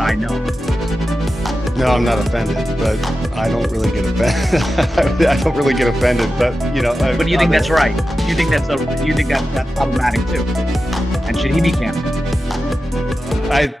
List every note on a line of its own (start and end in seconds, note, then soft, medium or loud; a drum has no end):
0.00 0.66 E1 medium
0.00 0.66 E3 medium
0.00 0.66 B3 medium
0.00 0.16 D4 medium
0.00 0.66 D4 medium
0.00 0.66 G4 medium
0.00 0.66 C#5 medium
0.00 0.16 D5 medium
0.09 kick loud
0.09 cross-stick medium
0.09 closed hi-hat medium
0.29 0.51 B3 medium
0.29 0.51 B4 medium
0.29 closed hi-hat medium
0.48 kick medium
0.48 cross-stick medium
0.48 closed hi-hat soft
0.54 closed hi-hat medium
0.59 closed hi-hat medium
0.63 closed hi-hat medium
0.68 2.24 A1 medium
0.68 1.25 E3 loud
0.68 1.25 A3 medium
0.68 0.90 A3 medium
0.68 1.25 C#4 medium
0.68 1.25 G4 medium
0.68 0.90 A4 medium
0.68 1.25 B4 loud
0.68 kick loud
0.68 closed hi-hat medium
0.88 closed hi-hat medium
1.08 1.19 D4 medium
1.08 1.19 D5 medium
1.08 closed hi-hat medium
1.27 1.45 E3 medium
1.27 1.45 A3 medium
1.27 1.45 C#4 medium
1.27 1.39 E4 medium
1.27 1.45 G4 medium
1.27 1.45 B4 loud
1.27 1.39 E5 medium
1.27 kick loud
1.27 open hi-hat medium
1.47 2.24 E3 medium
1.47 2.24 A3 medium
1.47 2.24 C#4 medium
1.47 1.58 D4 medium
1.47 2.24 G4 medium
1.47 2.24 C#5 medium
1.47 1.58 D5 medium
1.47 clap loud
1.47 closed hi-hat medium
1.67 1.78 B3 medium
1.67 1.78 B4 medium
1.67 kick loud
1.67 cross-stick medium
1.67 closed hi-hat medium
1.77 clap soft
1.87 1.98 A3 medium
1.87 1.98 A4 medium
1.87 kick medium
1.87 closed hi-hat medium
2.06 2.17 G3 medium
2.06 2.17 G4 medium
2.06 closed hi-hat soft
2.11 closed hi-hat medium
2.16 closed hi-hat soft
2.21 closed hi-hat medium
2.26 3.62 E1 medium
2.26 2.83 E3 loud
2.26 2.83 B3 medium
2.26 2.83 D4 medium
2.26 2.43 E4 medium
2.26 2.83 G4 medium
2.26 2.83 B4 loud
2.26 2.43 E5 loud
2.26 kick loud
2.26 closed hi-hat medium
2.46 closed hi-hat medium
2.56 2.72 E4 medium
2.56 2.72 E5 medium
2.66 closed hi-hat medium
2.85 3.03 E3 medium
2.85 3.03 B3 medium
2.85 3.03 D4 medium
2.85 3.03 G4 medium
2.85 3.03 B4 medium
2.85 kick loud
2.85 open hi-hat medium
3.05 3.63 E3 medium
3.05 3.63 B3 medium
3.05 3.63 D4 medium
3.05 3.63 G4 medium
3.05 3.63 C#5 medium
3.05 clap loud
3.05 closed hi-hat medium
3.15 3.32 E4 medium
3.15 3.32 E5 medium
3.25 kick loud
3.25 cross-stick medium
3.25 closed hi-hat medium
3.44 3.67 C#4 medium
3.44 3.67 C#5 medium
3.44 closed hi-hat medium
3.64 5.40 B1 medium
3.64 kick medium
3.64 cross-stick medium
3.64 closed hi-hat soft
3.69 closed hi-hat medium
3.74 closed hi-hat soft
3.79 closed hi-hat medium
3.84 4.41 F#3 loud
3.84 4.41 B3 medium
3.84 4.06 B3 medium
3.84 4.41 D4 medium
3.84 4.41 A4 medium
3.84 4.41 B4 loud
3.84 4.06 B4 medium
3.84 kick loud
3.84 closed hi-hat medium
4.04 closed hi-hat medium
4.23 4.35 E4 medium
4.23 4.35 E5 medium
4.23 closed hi-hat medium
4.43 4.61 F#3 medium
4.43 4.61 B3 medium
4.43 4.61 D4 medium
4.43 4.54 F#4 medium
4.43 4.61 A4 medium
4.43 4.61 B4 loud
4.43 4.54 F#5 medium
4.43 kick loud
4.43 open hi-hat loud
4.63 5.40 F#3 medium
4.63 5.40 B3 medium
4.63 5.40 D4 medium
4.63 4.74 E4 medium
4.63 5.40 A4 medium
4.63 5.40 C#5 medium
4.63 4.74 E5 medium
4.63 clap loud
4.63 closed hi-hat medium
4.83 4.94 E4 medium
4.83 4.94 E5 medium
4.83 kick loud
4.83 cross-stick medium
4.83 closed hi-hat medium
4.93 clap soft
5.02 5.14 D4 medium
5.02 5.14 D5 medium
5.02 kick medium
5.02 closed hi-hat medium
5.22 5.33 C#4 medium
5.22 5.33 C#5 medium
5.22 closed hi-hat soft
5.27 closed hi-hat medium
5.32 closed hi-hat soft
5.37 closed hi-hat medium
5.42 6.98 E1 medium
5.42 5.99 E3 loud
5.42 5.99 B3 medium
5.42 5.99 D4 medium
5.42 5.99 G4 medium
5.42 5.59 G4 medium
5.42 5.99 B4 loud
5.42 5.59 G5 loud
5.42 kick loud
5.42 closed hi-hat medium
5.62 closed hi-hat medium
5.72 5.88 G4 medium
5.72 5.88 G5 medium
5.81 closed hi-hat medium
6.01 6.19 E3 medium
6.01 6.19 B3 medium
6.01 6.19 D4 medium
6.01 6.19 G4 medium
6.01 6.19 B4 loud
6.01 kick loud
6.01 open hi-hat loud
6.21 6.98 E3 medium
6.21 6.98 B3 medium
6.21 6.97 D4 medium
6.21 6.98 G4 medium
6.21 6.97 C#5 medium
6.21 clap loud
6.21 closed hi-hat medium
6.31 6.47 G4 medium
6.31 6.47 G5 medium
6.41 kick loud
6.41 cross-stick medium
6.41 closed hi-hat medium
6.60 6.82 E4 medium
6.60 6.82 E5 medium
6.60 closed hi-hat medium
6.80 kick medium
6.80 cross-stick medium
6.80 closed hi-hat medium
6.85 closed hi-hat medium
6.90 closed hi-hat medium
6.95 closed hi-hat medium
7.00 8.56 A1 medium
7.00 7.57 E3 loud
7.00 7.57 A3 medium
7.00 7.22 C#4 medium
7.00 7.57 C#4 medium
7.00 7.57 G4 medium
7.00 7.57 B4 loud
7.00 7.22 C#5 medium
7.00 kick loud
7.00 closed hi-hat medium
7.20 closed hi-hat medium
7.39 7.50 G4 medium
7.39 7.50 G5 medium
7.39 closed hi-hat medium
7.59 7.76 E3 medium
7.59 7.76 A3 medium
7.59 7.76 C#4 medium
7.59 7.76 G4 medium
7.59 7.70 A4 medium
7.59 7.76 B4 loud
7.59 7.70 A5 medium
7.59 kick loud
7.59 open hi-hat medium
7.79 8.55 E3 medium
7.79 8.55 A3 medium
7.79 8.55 C#4 medium
7.79 8.55 G4 medium
7.79 7.90 G4 medium
7.79 8.55 C#5 medium
7.79 7.90 G5 medium
7.79 clap loud
7.79 closed hi-hat medium
7.98 8.10 G4 medium
7.98 8.10 G5 medium
7.98 kick loud
7.98 cross-stick medium
7.98 closed hi-hat medium
8.09 clap soft
8.18 8.29 A4 medium
8.18 8.29 A5 medium
8.18 kick medium
8.18 snare medium
8.18 closed hi-hat medium
8.28 snare medium
8.38 8.49 B4 medium
8.38 8.49 B5 medium
8.38 snare medium
8.38 closed hi-hat soft
8.43 closed hi-hat medium
8.48 closed hi-hat medium
8.48 mid tom medium
8.53 closed hi-hat medium
8.58 9.94 E1 medium
8.58 9.15 E3 loud
8.58 9.14 B3 medium
8.58 9.15 D4 medium
8.58 8.74 E4 medium
8.58 9.14 G4 medium
8.58 9.15 B4 loud
8.58 8.74 E5 loud
8.58 kick loud
8.58 closed hi-hat medium
8.77 closed hi-hat medium
8.88 9.04 E4 medium
8.88 9.04 E5 medium
8.97 closed hi-hat medium
9.17 9.34 E3 medium
9.17 9.34 B3 medium
9.17 9.34 D4 medium
9.17 9.34 G4 medium
9.17 9.34 B4 loud
9.17 kick loud
9.17 open hi-hat medium
9.37 9.95 E3 medium
9.37 9.95 B3 medium
9.37 9.95 D4 medium
9.37 9.95 G4 medium
9.37 9.95 C#5 loud
9.37 clap loud
9.37 closed hi-hat medium
9.47 9.63 E4 medium
9.47 9.63 E5 medium
9.56 kick loud
9.56 cross-stick medium
9.56 closed hi-hat medium
9.76 9.98 C#4 medium
9.76 9.98 C#5 medium
9.76 closed hi-hat medium
9.96 11.72 B1 medium
9.96 kick medium
9.96 cross-stick medium
9.96 closed hi-hat medium
10.01 closed hi-hat medium
10.06 closed hi-hat medium
10.11 closed hi-hat medium
10.15 10.72 F#3 loud
10.15 10.72 B3 medium
10.15 10.38 B3 medium
10.15 10.72 D4 medium
10.15 10.72 A4 medium
10.15 10.72 B4 loud
10.15 10.38 B4 medium
10.15 kick loud
10.15 closed hi-hat medium
10.35 closed hi-hat medium
10.55 10.66 E4 medium
10.55 10.66 E5 medium
10.55 closed hi-hat medium
10.75 10.92 F#3 medium
10.75 10.92 B3 medium
10.75 10.92 D4 medium
10.75 10.86 F#4 medium
10.75 10.92 A4 medium
10.75 10.92 B4 loud
10.75 10.86 F#5 loud
10.75 kick loud
10.75 open hi-hat medium
10.94 11.71 F#3 medium
10.94 11.71 B3 medium
10.94 11.71 D4 medium
10.94 11.06 E4 medium
10.94 11.71 A4 medium
10.94 11.71 C#5 medium
10.94 11.06 E5 medium
10.94 clap loud
10.94 closed hi-hat medium
11.14 11.25 E4 medium
11.14 11.25 E5 medium
11.14 kick loud
11.14 cross-stick medium
11.14 closed hi-hat medium
11.24 clap soft
11.34 11.45 D4 medium
11.34 11.45 D5 medium
11.34 kick medium
11.34 closed hi-hat medium
11.54 11.65 C#4 medium
11.54 11.65 C#5 medium
11.54 closed hi-hat soft
11.59 closed hi-hat medium
11.64 closed hi-hat soft
11.69 closed hi-hat medium
11.73 13.29 E1 medium
11.73 12.30 E3 loud
11.73 12.30 B3 medium
11.73 11.90 D4 medium
11.73 12.30 D4 medium
11.73 12.30 G4 medium
11.73 12.30 B4 loud
11.73 11.90 D5 loud
11.73 kick loud
11.73 closed hi-hat medium
11.93 closed hi-hat medium
12.03 12.20 D4 medium
12.03 12.20 D5 loud
12.13 closed hi-hat medium
12.33 12.50 E3 medium
12.33 12.50 B3 medium
12.33 12.50 D4 medium
12.33 12.50 G4 medium
12.33 12.50 B4 loud
12.33 kick loud
12.33 open hi-hat medium
12.52 13.29 E3 medium
12.52 13.29 B3 medium
12.52 13.29 D4 medium
12.52 13.29 G4 medium
12.52 13.29 C#5 medium
12.52 clap loud
12.52 closed hi-hat medium
12.62 12.79 D4 medium
12.62 12.79 D5 medium
12.72 kick loud
12.72 cross-stick medium
12.72 closed hi-hat medium
12.92 13.14 B3 medium
12.92 13.14 B4 medium
12.92 closed hi-hat medium
13.12 kick medium
13.12 cross-stick medium
13.12 closed hi-hat soft
13.17 closed hi-hat medium
13.22 closed hi-hat medium
13.27 closed hi-hat medium
13.31 13.65 A1 medium
13.31 13.65 E3 loud
13.31 13.65 A3 loud
13.31 13.53 A3 medium
13.31 13.65 C#4 medium
13.31 13.65 G4 medium
13.31 13.54 A4 medium
13.31 13.65 B4 loud
13.31 kick loud
13.31 closed hi-hat medium
13.51 closed hi-hat medium